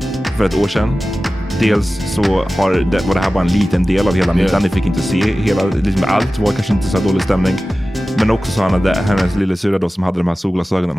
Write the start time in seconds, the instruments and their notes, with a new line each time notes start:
Already playing: tine electric piano G3 B3 D4 E4
0.01 fingered electric bass C3, clean electric guitar G3 B3 E4 G4, open hi-hat, high conga, shaker
0.14 fingered electric bass C3, closed hi-hat, shaker
0.25 fingered electric bass C2, clean electric guitar G3 B3 E4 G4, kick, clap, closed hi-hat, shaker
0.38 clean electric guitar B3 E4 G4, shaker
0.50 fingered electric bass F1, clean electric guitar E3 C4 E4 A4, open hi-hat, high conga, shaker
0.63 clean electric guitar C4 E4 A4, closed hi-hat, shaker
0.75 fingered electric bass F2, clean electric guitar E3 C4 E4 A4, tine electric piano G3 A3 C4 E4, kick, closed hi-hat, shaker
0.88 high conga, shaker
1.00 fingered electric bass F1, clean electric guitar E3 C4 E4 A4, open hi-hat, shaker
1.13 fingered electric bass F1, closed hi-hat, shaker
1.25 fingered electric bass F2, clean electric guitar E3 C4 E4 A4, kick, clap, closed hi-hat, high conga, shaker
1.38 shaker
1.49 fingered electric bass F1, clean electric guitar E3 C4 E4 A4, open hi-hat, low conga, shaker
1.63 finger snap, closed hi-hat, high conga, shaker
1.74 fingered electric bass F2, kick, closed hi-hat, shaker
1.87 clean electric guitar C4 E4 A4
1.99 fingered electric bass F1, clean electric guitar E3 C4 E4 A4, open hi-hat, high conga, shaker
2.12 fingered electric bass F1, closed hi-hat, shaker
2.24 fingered electric bass F2, clean electric guitar E3 C4 E4 A4, kick, clap, closed hi-hat, shaker
2.38 shaker
2.48 fingered electric bass F1, clean electric guitar E3 C4 E4 A4, open hi-hat, high conga, shaker
2.61 clean electric guitar C4 E4 A4, closed hi-hat, shaker
2.73 fingered electric bass E2, tine electric piano G3 B3 D4 E4, clean electric guitar B3 D4 G4, kick, closed hi-hat, shaker
2.87 high conga, shaker
2.98 fingered electric bass E1, clean electric guitar B3 D4 G4, open hi-hat, shaker
3.11 fingered electric bass E1, closed hi-hat, shaker
3.23 fingered electric bass E2, clean electric guitar B3 D4 G4, kick, clap, closed hi-hat, high conga, shaker
3.37 shaker
3.48 fingered electric bass E1, clean electric guitar B3 D4 G4, open hi-hat, low conga, shaker
3.60 finger snap, closed hi-hat, high conga, shaker
3.73 fingered electric bass E2, kick, closed hi-hat, shaker
3.85 clean electric guitar D4 G4
3.97 fingered electric bass E1, clean electric guitar B3 D4 G4, open hi-hat, high conga, shaker
4.11 fingered electric bass E1, closed hi-hat, shaker
4.22 fingered electric bass E2, clean electric guitar B3 D4 G4, kick, clap, closed hi-hat, shaker
4.36 shaker
4.47 fingered electric bass E1, clean electric guitar B3 D4 G4, open hi-hat, high conga, shaker
4.60 clean electric guitar D4 G4, closed hi-hat, shaker
4.72 fingered electric bass C2, clean electric guitar G3 B3 E4 G4, tine electric piano G3 B3 D4 E4, kick, closed hi-hat, shaker
4.85 high conga, shaker
4.97 fingered electric bass C3, clean electric guitar G3 B3 E4 G4, open hi-hat, shaker
5.09 fingered electric bass C3, closed hi-hat, shaker
5.22 fingered electric bass C2, clean electric guitar G3 B3 E4 G4, kick, clap, closed hi-hat, high conga, shaker
5.35 shaker
5.46 fingered electric bass C3, clean electric guitar G3 B3 E4 G4, open hi-hat, low conga, shaker
5.59 clean electric guitar B3 E4 G4, finger snap, closed hi-hat, high conga, shaker
5.72 fingered electric bass C2, kick, closed hi-hat, shaker
5.84 clean electric guitar B3 E4 G4
5.96 fingered electric bass C3, clean electric guitar G3 B3 E4 G4, open hi-hat, high conga, shaker
6.09 fingered electric bass C3, closed hi-hat, shaker
6.21 fingered electric bass C2, clean electric guitar G3 E4 G4, kick, clap, closed hi-hat, shaker
6.33 shaker
6.45 fingered electric bass C3, clean electric guitar G3 B3 E4 G4, open hi-hat, high conga, shaker
6.58 clean electric guitar B3 E4 G4, closed hi-hat, shaker
6.70 fingered electric bass C2, tine electric piano G3 B3 D4 E4, clean electric guitar G3 B3 E4 G4, kick, closed hi-hat, shaker
6.84 high conga, shaker
6.95 fingered electric bass C3, clean electric guitar G3 B3 E4 G4, open hi-hat, shaker
7.08 fingered electric bass C3, closed hi-hat, shaker
7.20 fingered electric bass C2, clean electric guitar G3 B3 E4 G4, kick, clap, closed hi-hat, high conga, shaker
7.34 shaker
7.45 fingered electric bass C3, clean electric guitar G3 B3 E4 G4, open hi-hat, low conga, shaker
7.57 finger snap, closed hi-hat, high conga, shaker
7.69 fingered electric bass C2, kick, closed hi-hat, shaker
7.82 clean electric guitar B3 E4 G4
7.94 fingered electric bass C3, clean electric guitar G3 B3 E4 G4, open hi-hat, high conga, shaker
8.07 fingered electric bass C3, closed hi-hat, shaker
8.19 fingered electric bass C2, clean electric guitar G3 B3 E4 G4, kick, clap, closed hi-hat, shaker
8.32 shaker
8.44 fingered electric bass F1, clean electric guitar F3 C4 E4 A4, open hi-hat, high conga, shaker
8.56 clean electric guitar C4 E4 A4, closed hi-hat, shaker
8.68 fingered electric bass F2, clean electric guitar F3 C4 E4 A4, tine electric piano G3 A3 C4 E4, kick, closed hi-hat, shaker
8.82 high conga, shaker
8.93 fingered electric bass F1, clean electric guitar F3 C4 E4 A4, open hi-hat, shaker
9.06 fingered electric bass F1, closed hi-hat, shaker
9.18 fingered electric bass F2, clean electric guitar C4 E4 A4, kick, clap, closed hi-hat, high conga, shaker
9.31 shaker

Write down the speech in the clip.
för ett år sedan. Dels så har det, var det här bara en liten del av hela middagen. Yeah. Ni fick inte se hela, liksom allt var kanske inte så här dålig stämning. Men också så hade, hennes lillasyrra då som hade de här solglasögonen.